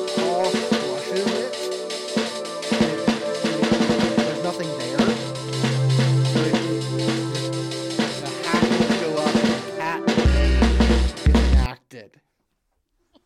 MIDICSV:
0, 0, Header, 1, 4, 480
1, 0, Start_track
1, 0, Key_signature, 1, "minor"
1, 0, Tempo, 363636
1, 100, Time_signature, 4, 2, 24, 8
1, 15390, End_track
2, 0, Start_track
2, 0, Title_t, "Ambient pad"
2, 0, Program_c, 0, 92
2, 0, Note_on_c, 0, 66, 86
2, 0, Note_on_c, 0, 69, 77
2, 0, Note_on_c, 0, 71, 78
2, 0, Note_on_c, 0, 74, 96
2, 1991, Note_off_c, 0, 69, 0
2, 1992, Note_off_c, 0, 66, 0
2, 1992, Note_off_c, 0, 71, 0
2, 1992, Note_off_c, 0, 74, 0
2, 2019, Note_on_c, 0, 72, 79
2, 2020, Note_on_c, 0, 64, 84
2, 2020, Note_on_c, 0, 74, 95
2, 2022, Note_on_c, 0, 69, 81
2, 5832, Note_off_c, 0, 64, 0
2, 5832, Note_off_c, 0, 72, 0
2, 5832, Note_off_c, 0, 74, 0
2, 5833, Note_off_c, 0, 69, 0
2, 5859, Note_on_c, 0, 67, 77
2, 5860, Note_on_c, 0, 69, 77
2, 5860, Note_on_c, 0, 72, 93
2, 5861, Note_on_c, 0, 48, 85
2, 5861, Note_on_c, 0, 64, 78
2, 9672, Note_off_c, 0, 67, 0
2, 9672, Note_off_c, 0, 69, 0
2, 9672, Note_off_c, 0, 72, 0
2, 9673, Note_off_c, 0, 48, 0
2, 9673, Note_off_c, 0, 64, 0
2, 9698, Note_on_c, 0, 64, 86
2, 9699, Note_on_c, 0, 66, 79
2, 9699, Note_on_c, 0, 67, 78
2, 9700, Note_on_c, 0, 74, 94
2, 13511, Note_off_c, 0, 64, 0
2, 13512, Note_off_c, 0, 66, 0
2, 13512, Note_off_c, 0, 67, 0
2, 13512, Note_off_c, 0, 74, 0
2, 15390, End_track
3, 0, Start_track
3, 0, Title_t, "808-style bass"
3, 0, Program_c, 1, 38
3, 13532, Note_on_c, 1, 35, 97
3, 14600, Note_off_c, 1, 35, 0
3, 14867, Note_on_c, 1, 35, 97
3, 15390, Note_off_c, 1, 35, 0
3, 15390, End_track
4, 0, Start_track
4, 0, Title_t, "Drums"
4, 100, Note_on_c, 9, 46, 89
4, 225, Note_on_c, 9, 38, 36
4, 232, Note_off_c, 9, 46, 0
4, 335, Note_on_c, 9, 46, 57
4, 357, Note_off_c, 9, 38, 0
4, 467, Note_off_c, 9, 46, 0
4, 582, Note_on_c, 9, 46, 87
4, 709, Note_on_c, 9, 38, 36
4, 714, Note_off_c, 9, 46, 0
4, 807, Note_on_c, 9, 46, 63
4, 841, Note_off_c, 9, 38, 0
4, 939, Note_off_c, 9, 46, 0
4, 943, Note_on_c, 9, 38, 53
4, 1056, Note_on_c, 9, 46, 82
4, 1075, Note_off_c, 9, 38, 0
4, 1188, Note_off_c, 9, 46, 0
4, 1293, Note_on_c, 9, 46, 61
4, 1425, Note_off_c, 9, 46, 0
4, 1532, Note_on_c, 9, 46, 83
4, 1664, Note_off_c, 9, 46, 0
4, 1665, Note_on_c, 9, 38, 40
4, 1782, Note_on_c, 9, 46, 68
4, 1797, Note_off_c, 9, 38, 0
4, 1914, Note_off_c, 9, 46, 0
4, 2019, Note_on_c, 9, 46, 79
4, 2151, Note_off_c, 9, 46, 0
4, 2151, Note_on_c, 9, 42, 39
4, 2261, Note_on_c, 9, 46, 58
4, 2283, Note_off_c, 9, 42, 0
4, 2393, Note_off_c, 9, 46, 0
4, 2506, Note_on_c, 9, 46, 79
4, 2638, Note_off_c, 9, 46, 0
4, 2744, Note_on_c, 9, 46, 61
4, 2855, Note_on_c, 9, 38, 38
4, 2876, Note_off_c, 9, 46, 0
4, 2984, Note_on_c, 9, 46, 79
4, 2987, Note_off_c, 9, 38, 0
4, 3103, Note_on_c, 9, 42, 42
4, 3116, Note_off_c, 9, 46, 0
4, 3232, Note_on_c, 9, 46, 67
4, 3235, Note_off_c, 9, 42, 0
4, 3364, Note_off_c, 9, 46, 0
4, 3463, Note_on_c, 9, 46, 84
4, 3583, Note_on_c, 9, 38, 42
4, 3595, Note_off_c, 9, 46, 0
4, 3702, Note_off_c, 9, 38, 0
4, 3702, Note_on_c, 9, 38, 103
4, 3707, Note_on_c, 9, 46, 73
4, 3834, Note_off_c, 9, 38, 0
4, 3839, Note_off_c, 9, 46, 0
4, 3931, Note_on_c, 9, 46, 64
4, 4054, Note_off_c, 9, 46, 0
4, 4054, Note_on_c, 9, 46, 73
4, 4062, Note_on_c, 9, 38, 89
4, 4186, Note_off_c, 9, 46, 0
4, 4194, Note_off_c, 9, 38, 0
4, 4297, Note_on_c, 9, 46, 58
4, 4417, Note_off_c, 9, 46, 0
4, 4417, Note_on_c, 9, 46, 87
4, 4541, Note_on_c, 9, 38, 41
4, 4549, Note_off_c, 9, 46, 0
4, 4657, Note_on_c, 9, 46, 61
4, 4673, Note_off_c, 9, 38, 0
4, 4780, Note_on_c, 9, 38, 56
4, 4789, Note_off_c, 9, 46, 0
4, 4899, Note_on_c, 9, 46, 74
4, 4902, Note_off_c, 9, 38, 0
4, 4902, Note_on_c, 9, 38, 91
4, 5016, Note_off_c, 9, 38, 0
4, 5016, Note_on_c, 9, 38, 94
4, 5021, Note_off_c, 9, 46, 0
4, 5021, Note_on_c, 9, 46, 77
4, 5137, Note_off_c, 9, 38, 0
4, 5137, Note_on_c, 9, 38, 97
4, 5142, Note_off_c, 9, 46, 0
4, 5142, Note_on_c, 9, 46, 68
4, 5262, Note_off_c, 9, 46, 0
4, 5262, Note_on_c, 9, 46, 60
4, 5263, Note_off_c, 9, 38, 0
4, 5263, Note_on_c, 9, 38, 76
4, 5315, Note_off_c, 9, 46, 0
4, 5315, Note_on_c, 9, 46, 61
4, 5317, Note_off_c, 9, 38, 0
4, 5317, Note_on_c, 9, 38, 86
4, 5386, Note_off_c, 9, 46, 0
4, 5386, Note_on_c, 9, 46, 61
4, 5449, Note_off_c, 9, 38, 0
4, 5511, Note_on_c, 9, 38, 92
4, 5516, Note_off_c, 9, 46, 0
4, 5516, Note_on_c, 9, 46, 75
4, 5620, Note_off_c, 9, 38, 0
4, 5620, Note_on_c, 9, 38, 34
4, 5648, Note_off_c, 9, 46, 0
4, 5743, Note_on_c, 9, 46, 52
4, 5752, Note_off_c, 9, 38, 0
4, 5860, Note_off_c, 9, 46, 0
4, 5860, Note_on_c, 9, 46, 82
4, 5983, Note_on_c, 9, 42, 39
4, 5992, Note_off_c, 9, 46, 0
4, 6110, Note_on_c, 9, 46, 59
4, 6115, Note_off_c, 9, 42, 0
4, 6242, Note_off_c, 9, 46, 0
4, 6337, Note_on_c, 9, 46, 75
4, 6469, Note_off_c, 9, 46, 0
4, 6578, Note_on_c, 9, 46, 76
4, 6588, Note_on_c, 9, 38, 102
4, 6699, Note_off_c, 9, 38, 0
4, 6699, Note_on_c, 9, 38, 89
4, 6704, Note_off_c, 9, 46, 0
4, 6704, Note_on_c, 9, 46, 68
4, 6818, Note_off_c, 9, 46, 0
4, 6818, Note_on_c, 9, 46, 85
4, 6831, Note_off_c, 9, 38, 0
4, 6940, Note_on_c, 9, 42, 43
4, 6950, Note_off_c, 9, 46, 0
4, 7061, Note_on_c, 9, 46, 69
4, 7072, Note_off_c, 9, 42, 0
4, 7193, Note_off_c, 9, 46, 0
4, 7294, Note_on_c, 9, 46, 91
4, 7426, Note_off_c, 9, 46, 0
4, 7436, Note_on_c, 9, 38, 42
4, 7542, Note_on_c, 9, 46, 64
4, 7568, Note_off_c, 9, 38, 0
4, 7674, Note_off_c, 9, 46, 0
4, 7784, Note_on_c, 9, 46, 89
4, 7902, Note_on_c, 9, 38, 36
4, 7916, Note_off_c, 9, 46, 0
4, 8020, Note_on_c, 9, 46, 66
4, 8034, Note_off_c, 9, 38, 0
4, 8152, Note_off_c, 9, 46, 0
4, 8247, Note_on_c, 9, 46, 86
4, 8379, Note_off_c, 9, 46, 0
4, 8387, Note_on_c, 9, 38, 42
4, 8504, Note_on_c, 9, 46, 68
4, 8519, Note_off_c, 9, 38, 0
4, 8624, Note_on_c, 9, 38, 59
4, 8636, Note_off_c, 9, 46, 0
4, 8739, Note_on_c, 9, 46, 86
4, 8756, Note_off_c, 9, 38, 0
4, 8871, Note_off_c, 9, 46, 0
4, 8989, Note_on_c, 9, 46, 65
4, 9121, Note_off_c, 9, 46, 0
4, 9225, Note_on_c, 9, 46, 77
4, 9341, Note_on_c, 9, 38, 34
4, 9357, Note_off_c, 9, 46, 0
4, 9461, Note_on_c, 9, 46, 64
4, 9473, Note_off_c, 9, 38, 0
4, 9593, Note_off_c, 9, 46, 0
4, 9696, Note_on_c, 9, 46, 90
4, 9827, Note_on_c, 9, 42, 43
4, 9828, Note_off_c, 9, 46, 0
4, 9933, Note_on_c, 9, 46, 60
4, 9959, Note_off_c, 9, 42, 0
4, 10065, Note_off_c, 9, 46, 0
4, 10181, Note_on_c, 9, 46, 77
4, 10313, Note_off_c, 9, 46, 0
4, 10427, Note_on_c, 9, 46, 67
4, 10545, Note_on_c, 9, 38, 39
4, 10559, Note_off_c, 9, 46, 0
4, 10662, Note_on_c, 9, 46, 89
4, 10677, Note_off_c, 9, 38, 0
4, 10785, Note_on_c, 9, 42, 39
4, 10794, Note_off_c, 9, 46, 0
4, 10899, Note_on_c, 9, 46, 65
4, 10917, Note_off_c, 9, 42, 0
4, 11031, Note_off_c, 9, 46, 0
4, 11132, Note_on_c, 9, 46, 76
4, 11264, Note_off_c, 9, 46, 0
4, 11266, Note_on_c, 9, 38, 46
4, 11378, Note_on_c, 9, 46, 80
4, 11383, Note_off_c, 9, 38, 0
4, 11383, Note_on_c, 9, 38, 102
4, 11492, Note_off_c, 9, 38, 0
4, 11492, Note_on_c, 9, 38, 94
4, 11507, Note_off_c, 9, 46, 0
4, 11507, Note_on_c, 9, 46, 78
4, 11615, Note_off_c, 9, 38, 0
4, 11615, Note_on_c, 9, 38, 94
4, 11619, Note_off_c, 9, 46, 0
4, 11619, Note_on_c, 9, 46, 81
4, 11741, Note_off_c, 9, 38, 0
4, 11741, Note_on_c, 9, 38, 88
4, 11748, Note_off_c, 9, 46, 0
4, 11748, Note_on_c, 9, 46, 73
4, 11860, Note_off_c, 9, 46, 0
4, 11860, Note_on_c, 9, 46, 61
4, 11873, Note_off_c, 9, 38, 0
4, 11992, Note_off_c, 9, 46, 0
4, 12103, Note_on_c, 9, 46, 87
4, 12220, Note_on_c, 9, 38, 41
4, 12235, Note_off_c, 9, 46, 0
4, 12339, Note_off_c, 9, 38, 0
4, 12339, Note_on_c, 9, 38, 89
4, 12341, Note_on_c, 9, 46, 69
4, 12456, Note_off_c, 9, 38, 0
4, 12456, Note_on_c, 9, 38, 85
4, 12464, Note_off_c, 9, 46, 0
4, 12464, Note_on_c, 9, 46, 57
4, 12516, Note_off_c, 9, 46, 0
4, 12516, Note_on_c, 9, 46, 66
4, 12520, Note_off_c, 9, 38, 0
4, 12520, Note_on_c, 9, 38, 76
4, 12648, Note_off_c, 9, 46, 0
4, 12652, Note_off_c, 9, 38, 0
4, 13299, Note_on_c, 9, 38, 61
4, 13430, Note_off_c, 9, 38, 0
4, 13430, Note_on_c, 9, 38, 69
4, 13533, Note_on_c, 9, 36, 111
4, 13536, Note_on_c, 9, 49, 95
4, 13544, Note_on_c, 9, 46, 90
4, 13562, Note_off_c, 9, 38, 0
4, 13665, Note_off_c, 9, 36, 0
4, 13666, Note_on_c, 9, 42, 47
4, 13668, Note_off_c, 9, 49, 0
4, 13676, Note_off_c, 9, 46, 0
4, 13781, Note_on_c, 9, 46, 62
4, 13798, Note_off_c, 9, 42, 0
4, 13913, Note_off_c, 9, 46, 0
4, 14018, Note_on_c, 9, 38, 123
4, 14021, Note_on_c, 9, 46, 85
4, 14150, Note_off_c, 9, 38, 0
4, 14153, Note_off_c, 9, 46, 0
4, 14256, Note_on_c, 9, 38, 109
4, 14265, Note_on_c, 9, 46, 82
4, 14377, Note_off_c, 9, 46, 0
4, 14377, Note_on_c, 9, 46, 76
4, 14381, Note_off_c, 9, 38, 0
4, 14381, Note_on_c, 9, 38, 111
4, 14493, Note_off_c, 9, 46, 0
4, 14493, Note_on_c, 9, 46, 82
4, 14513, Note_off_c, 9, 38, 0
4, 14622, Note_on_c, 9, 42, 48
4, 14625, Note_off_c, 9, 46, 0
4, 14741, Note_on_c, 9, 46, 69
4, 14754, Note_off_c, 9, 42, 0
4, 14867, Note_on_c, 9, 36, 99
4, 14873, Note_off_c, 9, 46, 0
4, 14976, Note_on_c, 9, 38, 125
4, 14980, Note_on_c, 9, 46, 90
4, 14999, Note_off_c, 9, 36, 0
4, 15089, Note_off_c, 9, 38, 0
4, 15089, Note_on_c, 9, 38, 45
4, 15112, Note_off_c, 9, 46, 0
4, 15221, Note_off_c, 9, 38, 0
4, 15221, Note_on_c, 9, 36, 93
4, 15221, Note_on_c, 9, 46, 66
4, 15353, Note_off_c, 9, 36, 0
4, 15353, Note_off_c, 9, 46, 0
4, 15390, End_track
0, 0, End_of_file